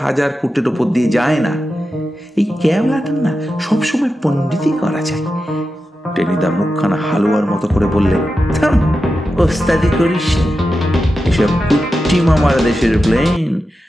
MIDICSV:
0, 0, Header, 1, 4, 480
1, 0, Start_track
1, 0, Key_signature, -4, "minor"
1, 0, Tempo, 444444
1, 636, Time_signature, 4, 2, 24, 8
1, 14433, End_track
2, 0, Start_track
2, 0, Title_t, "Clean electric guitar"
2, 0, Program_c, 0, 27
2, 776, Note_on_c, 0, 53, 70
2, 816, Note_off_c, 0, 53, 0
2, 879, Note_on_c, 0, 53, 66
2, 970, Note_off_c, 0, 53, 0
2, 1016, Note_on_c, 0, 56, 66
2, 1084, Note_off_c, 0, 56, 0
2, 1115, Note_on_c, 0, 51, 75
2, 1246, Note_off_c, 0, 51, 0
2, 1255, Note_on_c, 0, 60, 68
2, 1296, Note_off_c, 0, 60, 0
2, 1357, Note_on_c, 0, 51, 68
2, 1826, Note_off_c, 0, 51, 0
2, 1838, Note_on_c, 0, 53, 71
2, 1967, Note_off_c, 0, 53, 0
2, 2079, Note_on_c, 0, 51, 77
2, 2208, Note_off_c, 0, 51, 0
2, 2694, Note_on_c, 0, 53, 72
2, 2735, Note_off_c, 0, 53, 0
2, 2799, Note_on_c, 0, 53, 67
2, 2890, Note_off_c, 0, 53, 0
2, 2937, Note_on_c, 0, 56, 67
2, 3004, Note_off_c, 0, 56, 0
2, 3037, Note_on_c, 0, 51, 77
2, 3167, Note_off_c, 0, 51, 0
2, 3173, Note_on_c, 0, 60, 68
2, 3215, Note_off_c, 0, 60, 0
2, 3278, Note_on_c, 0, 51, 66
2, 3747, Note_off_c, 0, 51, 0
2, 3759, Note_on_c, 0, 53, 69
2, 3888, Note_off_c, 0, 53, 0
2, 3998, Note_on_c, 0, 51, 73
2, 4127, Note_off_c, 0, 51, 0
2, 4615, Note_on_c, 0, 53, 72
2, 4656, Note_off_c, 0, 53, 0
2, 4719, Note_on_c, 0, 53, 67
2, 4810, Note_off_c, 0, 53, 0
2, 4854, Note_on_c, 0, 56, 69
2, 4923, Note_off_c, 0, 56, 0
2, 4957, Note_on_c, 0, 51, 77
2, 5087, Note_off_c, 0, 51, 0
2, 5095, Note_on_c, 0, 60, 68
2, 5136, Note_off_c, 0, 60, 0
2, 5197, Note_on_c, 0, 51, 66
2, 5667, Note_off_c, 0, 51, 0
2, 5678, Note_on_c, 0, 53, 70
2, 5808, Note_off_c, 0, 53, 0
2, 5915, Note_on_c, 0, 51, 75
2, 6046, Note_off_c, 0, 51, 0
2, 6535, Note_on_c, 0, 53, 73
2, 6575, Note_off_c, 0, 53, 0
2, 6636, Note_on_c, 0, 53, 69
2, 6728, Note_off_c, 0, 53, 0
2, 6771, Note_on_c, 0, 56, 68
2, 6841, Note_off_c, 0, 56, 0
2, 6878, Note_on_c, 0, 51, 77
2, 7007, Note_off_c, 0, 51, 0
2, 7015, Note_on_c, 0, 60, 67
2, 7056, Note_off_c, 0, 60, 0
2, 7116, Note_on_c, 0, 51, 67
2, 7581, Note_off_c, 0, 51, 0
2, 7594, Note_on_c, 0, 51, 73
2, 7688, Note_off_c, 0, 51, 0
2, 7833, Note_on_c, 0, 58, 94
2, 7927, Note_off_c, 0, 58, 0
2, 8075, Note_on_c, 0, 53, 73
2, 8131, Note_off_c, 0, 53, 0
2, 8452, Note_on_c, 0, 53, 71
2, 8494, Note_off_c, 0, 53, 0
2, 8554, Note_on_c, 0, 53, 64
2, 8647, Note_off_c, 0, 53, 0
2, 8694, Note_on_c, 0, 56, 67
2, 8763, Note_off_c, 0, 56, 0
2, 8793, Note_on_c, 0, 51, 78
2, 8925, Note_off_c, 0, 51, 0
2, 8931, Note_on_c, 0, 60, 72
2, 8974, Note_off_c, 0, 60, 0
2, 9036, Note_on_c, 0, 51, 69
2, 9506, Note_off_c, 0, 51, 0
2, 9516, Note_on_c, 0, 53, 69
2, 9647, Note_off_c, 0, 53, 0
2, 9756, Note_on_c, 0, 51, 75
2, 9887, Note_off_c, 0, 51, 0
2, 10373, Note_on_c, 0, 53, 72
2, 10415, Note_off_c, 0, 53, 0
2, 10475, Note_on_c, 0, 53, 70
2, 10568, Note_off_c, 0, 53, 0
2, 10616, Note_on_c, 0, 56, 68
2, 10684, Note_off_c, 0, 56, 0
2, 10716, Note_on_c, 0, 51, 77
2, 10847, Note_off_c, 0, 51, 0
2, 10852, Note_on_c, 0, 60, 68
2, 10894, Note_off_c, 0, 60, 0
2, 10952, Note_on_c, 0, 51, 70
2, 11424, Note_off_c, 0, 51, 0
2, 11432, Note_on_c, 0, 53, 71
2, 11564, Note_off_c, 0, 53, 0
2, 11675, Note_on_c, 0, 51, 78
2, 11806, Note_off_c, 0, 51, 0
2, 12291, Note_on_c, 0, 53, 74
2, 12334, Note_off_c, 0, 53, 0
2, 12395, Note_on_c, 0, 53, 69
2, 12488, Note_off_c, 0, 53, 0
2, 12532, Note_on_c, 0, 56, 71
2, 12602, Note_off_c, 0, 56, 0
2, 12635, Note_on_c, 0, 51, 79
2, 12766, Note_off_c, 0, 51, 0
2, 12771, Note_on_c, 0, 60, 68
2, 12814, Note_off_c, 0, 60, 0
2, 12875, Note_on_c, 0, 51, 72
2, 13345, Note_off_c, 0, 51, 0
2, 13355, Note_on_c, 0, 53, 76
2, 13486, Note_off_c, 0, 53, 0
2, 13596, Note_on_c, 0, 51, 80
2, 13726, Note_off_c, 0, 51, 0
2, 14211, Note_on_c, 0, 53, 71
2, 14254, Note_off_c, 0, 53, 0
2, 14316, Note_on_c, 0, 53, 71
2, 14408, Note_off_c, 0, 53, 0
2, 14433, End_track
3, 0, Start_track
3, 0, Title_t, "Analog synth bass"
3, 0, Program_c, 1, 38
3, 8318, Note_on_c, 1, 29, 93
3, 8659, Note_off_c, 1, 29, 0
3, 8695, Note_on_c, 1, 27, 83
3, 8781, Note_off_c, 1, 27, 0
3, 9175, Note_on_c, 1, 27, 78
3, 9261, Note_off_c, 1, 27, 0
3, 9517, Note_on_c, 1, 39, 80
3, 9632, Note_off_c, 1, 39, 0
3, 9653, Note_on_c, 1, 29, 42
3, 9736, Note_off_c, 1, 29, 0
3, 9757, Note_on_c, 1, 29, 93
3, 9872, Note_off_c, 1, 29, 0
3, 9995, Note_on_c, 1, 29, 91
3, 10203, Note_off_c, 1, 29, 0
3, 10234, Note_on_c, 1, 29, 91
3, 10577, Note_off_c, 1, 29, 0
3, 10614, Note_on_c, 1, 27, 81
3, 10700, Note_off_c, 1, 27, 0
3, 11093, Note_on_c, 1, 27, 81
3, 11180, Note_off_c, 1, 27, 0
3, 11196, Note_on_c, 1, 29, 96
3, 11312, Note_off_c, 1, 29, 0
3, 11434, Note_on_c, 1, 41, 94
3, 11778, Note_off_c, 1, 41, 0
3, 11810, Note_on_c, 1, 29, 83
3, 11898, Note_off_c, 1, 29, 0
3, 12157, Note_on_c, 1, 29, 98
3, 12499, Note_off_c, 1, 29, 0
3, 12534, Note_on_c, 1, 27, 82
3, 12620, Note_off_c, 1, 27, 0
3, 13013, Note_on_c, 1, 27, 82
3, 13100, Note_off_c, 1, 27, 0
3, 13354, Note_on_c, 1, 39, 81
3, 13471, Note_off_c, 1, 39, 0
3, 13492, Note_on_c, 1, 29, 40
3, 13575, Note_off_c, 1, 29, 0
3, 13595, Note_on_c, 1, 29, 93
3, 13711, Note_off_c, 1, 29, 0
3, 13836, Note_on_c, 1, 29, 90
3, 14043, Note_off_c, 1, 29, 0
3, 14076, Note_on_c, 1, 29, 96
3, 14419, Note_off_c, 1, 29, 0
3, 14433, End_track
4, 0, Start_track
4, 0, Title_t, "Drums"
4, 8317, Note_on_c, 9, 42, 84
4, 8318, Note_on_c, 9, 36, 103
4, 8425, Note_off_c, 9, 42, 0
4, 8426, Note_off_c, 9, 36, 0
4, 8456, Note_on_c, 9, 38, 42
4, 8559, Note_on_c, 9, 42, 65
4, 8564, Note_off_c, 9, 38, 0
4, 8667, Note_off_c, 9, 42, 0
4, 8798, Note_on_c, 9, 38, 103
4, 8798, Note_on_c, 9, 42, 81
4, 8906, Note_off_c, 9, 38, 0
4, 8906, Note_off_c, 9, 42, 0
4, 9038, Note_on_c, 9, 36, 85
4, 9038, Note_on_c, 9, 42, 63
4, 9146, Note_off_c, 9, 36, 0
4, 9146, Note_off_c, 9, 42, 0
4, 9175, Note_on_c, 9, 38, 52
4, 9278, Note_on_c, 9, 42, 79
4, 9283, Note_off_c, 9, 38, 0
4, 9386, Note_off_c, 9, 42, 0
4, 9415, Note_on_c, 9, 36, 83
4, 9517, Note_on_c, 9, 42, 61
4, 9523, Note_off_c, 9, 36, 0
4, 9625, Note_off_c, 9, 42, 0
4, 9654, Note_on_c, 9, 38, 43
4, 9758, Note_off_c, 9, 38, 0
4, 9758, Note_on_c, 9, 38, 105
4, 9758, Note_on_c, 9, 42, 83
4, 9866, Note_off_c, 9, 38, 0
4, 9866, Note_off_c, 9, 42, 0
4, 9895, Note_on_c, 9, 38, 37
4, 9995, Note_on_c, 9, 42, 63
4, 10003, Note_off_c, 9, 38, 0
4, 10103, Note_off_c, 9, 42, 0
4, 10134, Note_on_c, 9, 36, 86
4, 10237, Note_on_c, 9, 42, 84
4, 10242, Note_off_c, 9, 36, 0
4, 10345, Note_off_c, 9, 42, 0
4, 10477, Note_on_c, 9, 42, 63
4, 10585, Note_off_c, 9, 42, 0
4, 10614, Note_on_c, 9, 36, 86
4, 10716, Note_on_c, 9, 38, 106
4, 10716, Note_on_c, 9, 42, 82
4, 10722, Note_off_c, 9, 36, 0
4, 10824, Note_off_c, 9, 38, 0
4, 10824, Note_off_c, 9, 42, 0
4, 10957, Note_on_c, 9, 42, 65
4, 11065, Note_off_c, 9, 42, 0
4, 11094, Note_on_c, 9, 36, 87
4, 11196, Note_on_c, 9, 42, 84
4, 11197, Note_off_c, 9, 36, 0
4, 11197, Note_on_c, 9, 36, 101
4, 11304, Note_off_c, 9, 42, 0
4, 11305, Note_off_c, 9, 36, 0
4, 11437, Note_on_c, 9, 42, 63
4, 11545, Note_off_c, 9, 42, 0
4, 11575, Note_on_c, 9, 38, 39
4, 11676, Note_on_c, 9, 42, 84
4, 11683, Note_off_c, 9, 38, 0
4, 11784, Note_off_c, 9, 42, 0
4, 11815, Note_on_c, 9, 38, 110
4, 11917, Note_on_c, 9, 36, 86
4, 11918, Note_on_c, 9, 42, 62
4, 11923, Note_off_c, 9, 38, 0
4, 12025, Note_off_c, 9, 36, 0
4, 12026, Note_off_c, 9, 42, 0
4, 12057, Note_on_c, 9, 38, 54
4, 12157, Note_on_c, 9, 36, 105
4, 12158, Note_on_c, 9, 42, 82
4, 12165, Note_off_c, 9, 38, 0
4, 12265, Note_off_c, 9, 36, 0
4, 12266, Note_off_c, 9, 42, 0
4, 12294, Note_on_c, 9, 38, 43
4, 12397, Note_on_c, 9, 42, 64
4, 12402, Note_off_c, 9, 38, 0
4, 12505, Note_off_c, 9, 42, 0
4, 12639, Note_on_c, 9, 38, 106
4, 12639, Note_on_c, 9, 42, 82
4, 12747, Note_off_c, 9, 38, 0
4, 12747, Note_off_c, 9, 42, 0
4, 12877, Note_on_c, 9, 38, 94
4, 12877, Note_on_c, 9, 42, 72
4, 12985, Note_off_c, 9, 38, 0
4, 12985, Note_off_c, 9, 42, 0
4, 13014, Note_on_c, 9, 38, 97
4, 13014, Note_on_c, 9, 42, 74
4, 13117, Note_off_c, 9, 42, 0
4, 13117, Note_on_c, 9, 42, 84
4, 13122, Note_off_c, 9, 38, 0
4, 13225, Note_off_c, 9, 42, 0
4, 13255, Note_on_c, 9, 36, 84
4, 13356, Note_on_c, 9, 42, 62
4, 13363, Note_off_c, 9, 36, 0
4, 13464, Note_off_c, 9, 42, 0
4, 13494, Note_on_c, 9, 38, 46
4, 13596, Note_off_c, 9, 38, 0
4, 13596, Note_on_c, 9, 38, 109
4, 13596, Note_on_c, 9, 42, 83
4, 13704, Note_off_c, 9, 38, 0
4, 13704, Note_off_c, 9, 42, 0
4, 13733, Note_on_c, 9, 38, 38
4, 13837, Note_on_c, 9, 42, 64
4, 13841, Note_off_c, 9, 38, 0
4, 13945, Note_off_c, 9, 42, 0
4, 13975, Note_on_c, 9, 36, 87
4, 14078, Note_on_c, 9, 42, 87
4, 14083, Note_off_c, 9, 36, 0
4, 14186, Note_off_c, 9, 42, 0
4, 14317, Note_on_c, 9, 42, 64
4, 14425, Note_off_c, 9, 42, 0
4, 14433, End_track
0, 0, End_of_file